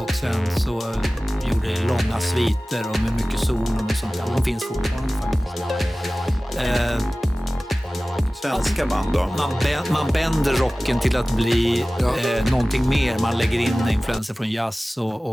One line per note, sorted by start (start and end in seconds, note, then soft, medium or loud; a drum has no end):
0.00 14.18 F4 medium
0.00 14.18 G#4 medium
0.00 4.11 C5 medium
0.00 0.39 G#5 medium
0.09 kick loud
0.09 snare loud
0.09 clap loud
0.09 closed hi-hat medium
0.21 0.55 F2 loud
0.21 snare soft
0.33 4.20 A#5 medium
0.33 closed hi-hat medium
0.33 open hi-hat loud
0.46 closed hi-hat medium
0.57 0.68 F1 medium
0.57 kick loud
0.57 closed hi-hat medium
0.81 closed hi-hat medium
0.81 open hi-hat loud
0.93 1.15 F1 loud
0.93 closed hi-hat medium
1.04 kick loud
1.04 snare loud
1.04 clap loud
1.04 closed hi-hat medium
1.17 1.39 G#1 medium
1.17 cross-stick medium
1.17 closed hi-hat medium
1.28 closed hi-hat medium
1.28 open hi-hat loud
1.41 1.63 F1 loud
1.41 closed hi-hat medium
1.52 kick loud
1.52 closed hi-hat medium
1.65 1.98 F2 loud
1.76 closed hi-hat medium
1.76 open hi-hat loud
1.89 cross-stick medium
1.89 closed hi-hat medium
1.99 2.10 F2 medium
1.99 kick loud
1.99 snare loud
1.99 clap loud
1.99 closed hi-hat medium
1.99 closed hi-hat loud
2.12 2.45 F2 loud
2.12 snare soft
2.23 clap medium
2.23 closed hi-hat medium
2.23 open hi-hat loud
2.36 closed hi-hat medium
2.47 kick loud
2.47 closed hi-hat medium
2.71 closed hi-hat medium
2.71 open hi-hat loud
2.84 closed hi-hat medium
2.94 3.17 F#1 medium
2.94 kick loud
2.94 snare loud
2.94 clap loud
2.94 closed hi-hat medium
3.08 cross-stick medium
3.08 closed hi-hat medium
3.19 3.41 F1 loud
3.19 closed hi-hat medium
3.19 open hi-hat loud
3.31 closed hi-hat medium
3.42 3.77 F1 loud
3.42 kick loud
3.42 closed hi-hat medium
3.56 closed hi-hat soft
3.66 closed hi-hat medium
3.66 open hi-hat loud
3.79 cross-stick medium
3.79 closed hi-hat medium
3.90 kick loud
3.90 snare loud
3.90 clap loud
3.90 closed hi-hat medium
3.96 14.18 A#4 medium
4.02 4.36 F2 loud
4.02 snare soft
4.14 closed hi-hat medium
4.14 open hi-hat loud
4.18 8.01 G#5 medium
4.27 closed hi-hat medium
4.37 4.48 F1 medium
4.37 kick loud
4.37 closed hi-hat medium
4.61 4.78 G#4 loud
4.61 closed hi-hat medium
4.61 open hi-hat loud
4.74 4.96 F1 loud
4.74 closed hi-hat medium
4.85 kick loud
4.85 snare loud
4.85 clap loud
4.85 closed hi-hat medium
4.98 5.20 G#1 loud
4.98 cross-stick medium
4.98 closed hi-hat medium
5.09 closed hi-hat medium
5.09 open hi-hat loud
5.22 5.44 F1 loud
5.22 closed hi-hat medium
5.33 kick loud
5.33 closed hi-hat medium
5.46 5.79 F2 loud
5.57 closed hi-hat medium
5.57 open hi-hat loud
5.70 5.77 C5 loud
5.70 cross-stick medium
5.70 closed hi-hat medium
5.80 5.91 F2 medium
5.80 5.89 C5 medium
5.80 kick loud
5.80 snare loud
5.80 clap loud
5.80 closed hi-hat medium
5.93 6.26 F2 loud
5.93 snare soft
6.04 clap medium
6.04 closed hi-hat medium
6.04 open hi-hat loud
6.17 closed hi-hat medium
6.28 6.39 F1 loud
6.28 kick loud
6.28 closed hi-hat medium
6.41 6.63 F1 loud
6.52 closed hi-hat medium
6.52 open hi-hat loud
6.65 6.87 F1 loud
6.65 7.00 D#5 medium
6.65 closed hi-hat medium
6.76 kick loud
6.76 snare loud
6.76 clap loud
6.76 closed hi-hat medium
6.89 7.10 G#1 loud
6.89 cross-stick medium
6.89 closed hi-hat medium
6.99 closed hi-hat medium
6.99 open hi-hat loud
7.12 closed hi-hat medium
7.23 7.58 F1 loud
7.23 kick loud
7.23 closed hi-hat medium
7.36 closed hi-hat soft
7.47 closed hi-hat medium
7.47 open hi-hat loud
7.60 cross-stick medium
7.60 closed hi-hat medium
7.71 kick loud
7.71 snare loud
7.71 clap loud
7.71 closed hi-hat medium
7.84 8.17 F2 loud
7.84 snare soft
7.95 11.82 A#5 medium
7.95 closed hi-hat medium
7.95 open hi-hat loud
8.08 closed hi-hat soft
8.19 8.29 F1 medium
8.19 kick loud
8.19 closed hi-hat medium
8.42 closed hi-hat medium
8.42 open hi-hat loud
8.55 8.77 F1 loud
8.55 closed hi-hat medium
8.66 kick loud
8.66 snare loud
8.66 clap loud
8.66 closed hi-hat medium
8.79 9.01 G#1 loud
8.79 cross-stick medium
8.79 closed hi-hat medium
8.90 closed hi-hat medium
8.90 open hi-hat loud
9.03 9.25 F1 loud
9.03 closed hi-hat medium
9.14 kick loud
9.14 closed hi-hat medium
9.27 9.60 F2 loud
9.37 closed hi-hat medium
9.37 open hi-hat loud
9.51 cross-stick medium
9.51 closed hi-hat soft
9.61 9.72 F2 loud
9.61 kick loud
9.61 snare loud
9.61 clap loud
9.61 closed hi-hat medium
9.74 10.07 F2 loud
9.74 snare soft
9.85 clap medium
9.85 closed hi-hat medium
9.85 open hi-hat loud
9.98 closed hi-hat soft
10.09 10.20 G#1 loud
10.09 kick loud
10.09 closed hi-hat medium
10.22 10.44 F1 loud
10.33 closed hi-hat medium
10.33 open hi-hat loud
10.46 10.68 F1 medium
10.46 closed hi-hat soft
10.56 kick loud
10.56 snare loud
10.56 clap loud
10.56 closed hi-hat loud
10.56 closed hi-hat medium
10.70 11.03 G#1 loud
10.70 cross-stick medium
10.70 closed hi-hat medium
10.80 closed hi-hat medium
10.80 open hi-hat loud
10.93 closed hi-hat soft
11.04 11.39 F1 loud
11.04 kick loud
11.04 closed hi-hat loud
11.04 closed hi-hat medium
11.18 closed hi-hat soft
11.28 closed hi-hat medium
11.28 open hi-hat loud
11.28 ride medium
11.41 cross-stick medium
11.41 closed hi-hat soft
11.52 kick loud
11.52 snare loud
11.52 clap loud
11.52 closed hi-hat medium
11.65 11.98 F2 loud
11.65 snare soft
11.76 14.18 G#5 medium
11.76 closed hi-hat medium
11.76 open hi-hat loud
11.76 ride medium
11.89 closed hi-hat soft
11.99 12.10 F1 loud
11.99 kick loud
11.99 closed hi-hat loud
11.99 closed hi-hat medium
12.23 12.40 G#4 loud
12.23 closed hi-hat medium
12.23 open hi-hat loud
12.23 ride medium
12.36 12.58 F1 loud
12.36 closed hi-hat soft
12.47 kick loud
12.47 snare loud
12.47 clap loud
12.47 closed hi-hat medium
12.60 12.82 G#1 loud
12.60 cross-stick medium
12.60 closed hi-hat medium
12.71 closed hi-hat medium
12.71 open hi-hat loud
12.71 ride medium
12.84 13.06 F1 loud
12.84 closed hi-hat medium
12.95 13.11 D#4 medium
12.95 kick loud
12.95 closed hi-hat medium
13.08 13.41 F2 loud
13.18 closed hi-hat medium
13.18 open hi-hat loud
13.18 ride medium
13.32 cross-stick medium
13.32 closed hi-hat medium
13.42 13.53 F2 medium
13.42 kick loud
13.42 snare loud
13.42 clap loud
13.42 closed hi-hat medium
13.55 13.88 F2 loud
13.55 snare soft
13.66 13.75 C4 medium
13.66 clap medium
13.66 closed hi-hat medium
13.66 open hi-hat loud
13.66 ride medium
13.79 13.86 C4 medium
13.79 closed hi-hat medium
13.89 14.01 F1 medium
13.89 kick loud
13.89 closed hi-hat medium
14.03 14.18 F1 loud
14.14 closed hi-hat medium
14.14 open hi-hat loud
14.14 ride medium